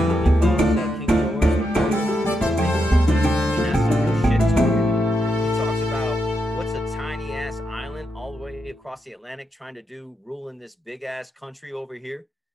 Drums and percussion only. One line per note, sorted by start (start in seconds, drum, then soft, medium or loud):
0.10 high conga soft
0.10 maracas soft
0.26 high conga soft
0.26 low timbale medium
0.26 low agogo medium
0.26 maracas soft
0.42 high conga medium
0.42 maracas medium
0.59 high conga loud
0.59 high timbale loud
0.59 claves loud
0.59 maracas loud
1.09 high conga loud
1.09 high timbale loud
1.09 claves medium
1.09 maracas loud
1.42 high conga loud
1.42 high timbale medium
1.42 claves loud
1.42 maracas loud
1.75 high conga loud
1.75 high timbale loud
1.75 claves loud
1.75 maracas loud
1.91 high conga soft
1.91 low agogo loud
1.91 claves medium
1.91 maracas loud
2.08 high conga soft
2.08 maracas soft
2.25 high conga medium
2.25 low agogo medium
2.25 maracas soft
2.41 high conga soft
2.41 maracas medium
2.57 high conga soft
2.57 low conga medium
2.57 low agogo loud
2.57 claves medium
2.57 maracas medium
2.74 high conga soft
2.74 maracas soft
2.91 high conga soft
2.91 low timbale medium
2.91 low agogo medium
2.91 maracas soft
3.08 high conga medium
3.08 maracas medium
3.23 high conga soft
3.23 low agogo loud
3.23 claves medium
3.23 maracas medium
3.41 high conga soft
3.41 low agogo medium
3.41 maracas soft
3.57 high conga medium
3.57 maracas soft
3.74 high conga soft
3.74 low agogo loud
3.74 claves medium
3.74 maracas medium
3.90 high conga soft
3.90 low agogo medium
3.90 maracas medium
4.07 high conga soft
4.07 maracas soft
4.24 high conga loud
4.24 low timbale medium
4.24 low agogo loud
4.24 claves medium
4.24 maracas soft
4.40 maracas medium
4.57 low conga loud
4.57 low timbale loud
4.57 claves loud
4.57 maracas loud